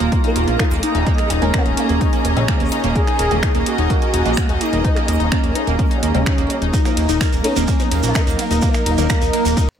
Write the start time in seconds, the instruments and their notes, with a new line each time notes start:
Already playing: string section C#4 G#4 A#5, analog synth lead F4
0.00 analog synth bass D#1, synth pluck A#3, closed hi-hat
0.12 synth pluck A#3, string section D#5, kick, closed hi-hat
0.24 synth pluck D#4, closed hi-hat
0.36 analog synth bass D#1, synth pluck A#3, closed hi-hat
0.47 analog synth bass A#1, synth pluck A#3, closed hi-hat
0.59 synth pluck D#4, finger snap, kick, closed hi-hat
0.71 analog synth bass D#1, synth pluck A#3, closed hi-hat
0.83 synth pluck A#3, analog synth lead D#4, closed hi-hat
0.95 analog synth bass D#1, synth pluck D#4, closed hi-hat
1.06 synth pluck A#3, kick, closed hi-hat
1.18 synth pluck A#3, finger snap, closed hi-hat
1.30 analog synth bass D#1, synth pluck D#4, closed hi-hat
1.42 analog synth bass D#1, synth stab C#3 G#3 C#4, synth pluck A#3, closed hi-hat
1.54 synth pluck A#3, analog synth lead C#4, finger snap, kick, closed hi-hat
1.66 analog synth bass D#1, synth pluck D#4, closed hi-hat
1.77 synth pluck A#3, closed hi-hat
1.89 analog synth bass D#1, synth pluck A#3, closed hi-hat
2.01 synth pluck D#4, kick, closed hi-hat
2.13 synth pluck A#3, closed hi-hat
2.25 analog synth bass D#1, synth pluck A#3, closed hi-hat
2.36 analog synth bass A#1, synth stab C#3 G#3 C#4, synth pluck D#4, closed hi-hat
2.48 synth pluck A#3, finger snap, kick, closed hi-hat
2.60 analog synth bass D#1, synth pluck A#3, closed hi-hat
2.72 synth pluck D#4, closed hi-hat
2.84 analog synth bass D#1, synth pluck A#3, closed hi-hat
2.95 synth pluck A#3, analog synth lead G#4, kick, closed hi-hat
3.07 synth pluck D#4, finger snap, closed hi-hat
3.19 analog synth bass D#1, synth pluck A#3, closed hi-hat
3.31 analog synth bass D#1, synth stab C#3 G#3 C#4, synth pluck A#3, closed hi-hat
3.43 synth pluck D#4, finger snap, kick, closed hi-hat
3.55 analog synth bass D#1, synth pluck A#3, closed hi-hat
3.66 synth pluck A#3, analog synth lead F#4, closed hi-hat
3.78 analog synth bass D#1, synth pluck D#4, closed hi-hat
3.90 synth pluck A#3, kick, closed hi-hat
4.02 synth pluck A#3, closed hi-hat
4.14 analog synth bass D#1, synth pluck D#4, closed hi-hat
4.25 analog synth bass A#1, synth pluck A#3, closed hi-hat
4.37 synth pluck A#3, finger snap, kick, closed hi-hat
4.49 analog synth bass D#1, synth pluck D#4, closed hi-hat
4.61 synth pluck A#3, analog synth lead D#4, closed hi-hat
4.73 analog synth bass D#1, synth pluck A#3, closed hi-hat
4.84 synth pluck D#4, kick, closed hi-hat
4.96 synth pluck A#3, finger snap, closed hi-hat
5.08 analog synth bass D#1, synth pluck A#3, closed hi-hat
5.20 analog synth bass D#1, synth pluck D#4, closed hi-hat
5.32 synth pluck A#3, analog synth lead C#4, finger snap, kick, closed hi-hat
5.43 analog synth bass D#1, synth pluck A#3, closed hi-hat
5.55 synth pluck D#4, closed hi-hat
5.67 analog synth bass D#1, synth pluck A#3, closed hi-hat
5.79 synth pluck A#3, kick, closed hi-hat
5.91 synth pluck D#4, closed hi-hat
6.03 analog synth bass D#2, synth pluck A#3, closed hi-hat
6.14 analog synth bass D#1, synth stab C#3 G#3 C#4, synth pluck A#3, closed hi-hat
6.26 synth pluck D#4, finger snap, kick, closed hi-hat
6.38 analog synth bass D#1, synth pluck A#3, closed hi-hat
6.50 synth pluck A#3, closed hi-hat
6.62 analog synth bass D#1, synth pluck D#4, closed hi-hat
6.73 analog synth pad F#3 A#4 D#5 A#5, string section D#4, synth pluck D#4, analog synth lead D#4, kick, closed hi-hat, ride, shekere
6.85 synth pluck A#3, finger snap, closed hi-hat, shekere
6.97 analog synth bass D#1, synth pluck A#3, closed hi-hat, ride
7.09 analog synth bass D#1, synth stab D#3 A#3 D#4, synth pluck D#4, closed hi-hat, shekere
7.13 string section A#4
7.21 synth pluck A#3, finger snap, kick, closed hi-hat, ride, shekere
7.33 analog synth bass D#1, synth pluck A#3, closed hi-hat, shekere
7.44 analog synth lead C#4, synth pluck D#4, closed hi-hat, ride
7.56 analog synth bass D#1, synth pluck A#3, closed hi-hat, shekere
7.68 synth pluck A#3, kick, closed hi-hat, ride, shekere
7.80 synth pluck D#4, closed hi-hat, shekere
7.91 analog synth bass D#1, synth pluck A#3, closed hi-hat, ride
8.03 analog synth bass A#1, synth pluck A#3, closed hi-hat, shekere
8.15 synth pluck D#4, finger snap, kick, closed hi-hat, ride, shekere
8.27 analog synth bass D#1, synth pluck A#3, closed hi-hat, shekere
8.39 synth pluck A#3, analog synth lead A#3, closed hi-hat, ride
8.51 analog synth bass D#1, synth pluck D#4, closed hi-hat, shekere
8.62 synth pluck A#3, kick, closed hi-hat, ride, shekere
8.74 synth pluck A#3, finger snap, closed hi-hat, shekere
8.86 analog synth bass D#1, synth pluck D#4, closed hi-hat, ride
8.98 analog synth bass D#1, synth stab D#3 A#3 D#4, synth pluck A#3, closed hi-hat, shekere
9.10 synth pluck A#3, analog synth lead A#3, finger snap, kick, closed hi-hat, ride, shekere
9.21 analog synth bass D#1, synth pluck D#4, closed hi-hat, shekere
9.33 synth pluck A#3, closed hi-hat, ride
9.45 analog synth bass D#1, synth pluck A#3, closed hi-hat, shekere
9.57 synth pluck D#4, kick, closed hi-hat, ride, shekere